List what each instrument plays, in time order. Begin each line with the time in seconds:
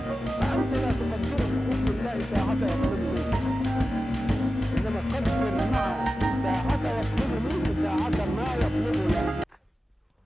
Already playing: fingered electric bass C2, clean electric guitar D#2 A#2
0.10 reed electric piano C#5
0.26 fingered electric bass C2, reed electric piano D#5, snare, ride
0.42 fingered electric bass G#1, clean electric guitar D#2 C3, reed electric piano C#5, kick, snare, ride
0.57 reed electric piano D#4 G4
0.73 fingered electric bass G#1, clean electric guitar D#2 C3, snare, ride
0.90 fingered electric bass D#1, clean electric guitar D#2 A#2, kick, snare, ride
1.23 fingered electric bass D#1, snare, ride
1.38 fingered electric bass G#1, clean electric guitar D#2 C3, kick, snare, ride
1.71 fingered electric bass G#1, clean electric guitar D#2 C3, snare, ride
1.87 fingered electric bass C2, clean electric guitar D#2 A#2, kick, ride
2.19 fingered electric bass C2, snare, ride
2.35 fingered electric bass G#1, clean electric guitar D#2 C3, reed electric piano F#3 A3 C4 D4, kick, snare, ride
2.67 fingered electric bass G#1, clean electric guitar D#2 C3, reed electric piano G3 A#3 C#4 D#4 C#5, snare, ride
2.82 fingered electric bass D#1, clean electric guitar D#2 A#2, reed electric piano G3 A#3 C#4 D#4, kick, ride
3.16 fingered electric bass D#1, reed electric piano D#5, snare, ride
3.32 fingered electric bass G#1, clean electric guitar D#2 C3, reed electric piano A#5, kick, snare, ride
3.63 fingered electric bass G#1, clean electric guitar D#2 C3, reed electric piano G5, snare, ride
3.81 fingered electric bass C2, clean electric guitar D#2 A#2, reed electric piano G3 A#3 C#4 D#4, kick, snare, ride
4.12 fingered electric bass C2, snare, ride
4.29 fingered electric bass G#1, clean electric guitar D#2 C3, kick, snare, ride
4.61 fingered electric bass G#1, clean electric guitar D#2 C3, snare, ride
4.77 fingered electric bass D#1, clean electric guitar D#2 A#2, kick, ride
5.09 fingered electric bass D#1, snare, ride
5.22 fingered electric bass G#1, clean electric guitar D#2, reed electric piano C#5 E5, kick, ride
5.27 clean electric guitar C3, reed electric piano F5, snare
5.41 reed electric piano C#5 F5
5.56 fingered electric bass G#1, clean electric guitar D#2 C3, reed electric piano G3 A#3 C#4 D#4 D#5 G5, ride
5.60 snare
5.74 fingered electric bass C2, clean electric guitar D#2 A#2, reed electric piano D#5 G5, kick, snare, ride
5.90 reed electric piano G5 A#5
6.06 fingered electric bass C2, reed electric piano G5 A#5, snare, ride
6.18 fingered electric bass G#1, clean electric guitar D#2, reed electric piano G3 A#3 C#4 D#4, kick, snare, ride
6.22 clean electric guitar C3, reed electric piano G5 A#5
6.54 fingered electric bass A#1, clean electric guitar D#2 C3, snare, ride
6.69 fingered electric bass G#1, clean electric guitar G#2 D#3, kick, snare, ride
7.02 fingered electric bass G#1, snare, ride
7.17 fingered electric bass C#2, clean electric guitar G#2 F3, kick, snare, ride
7.48 fingered electric bass C#2, clean electric guitar G#2 F3, reed electric piano F#3 G#3 C4 D#4, snare, ride
7.65 fingered electric bass F2, clean electric guitar G#2 D#3, kick, ride
7.98 fingered electric bass F2, snare, ride
8.13 fingered electric bass C#2, clean electric guitar G#2 F3, reed electric piano F#3 G#3 C4 F#4, kick, snare, ride
8.46 fingered electric bass C#2, clean electric guitar G#2 F3, snare, ride
8.61 fingered electric bass G#1, clean electric guitar G#2 D#3, kick, snare, ride
8.94 fingered electric bass G#1, snare, ride
9.06 fingered electric bass C#2, clean electric guitar G#2 F3, reed electric piano F#3 G#3 C4 D#4 E5, kick, snare, ride
9.11 reed electric piano G#4 F5
9.27 reed electric piano G#4 F5